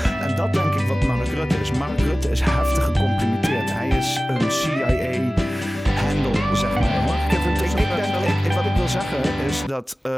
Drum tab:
HH |xxxxxxxx|xxxxxxxx|xxxxxxxx|xxxxxxxx|
SD |--o---o-|--o---o-|--o---o-|--o---o-|
BD |o---o---|o---o---|o---o-o-|o---o---|

HH |xxxxxxxx|
SD |--o---o-|
BD |o---o---|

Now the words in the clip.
En dat denk ik wat Mark Rutte is. Mark Rutte is heftig gecomprimeerd. Hij is een CIA-handle, zeg maar. Mag ik even een ik, tussenvraag ik denk, ik, wat ik wil zeggen is dat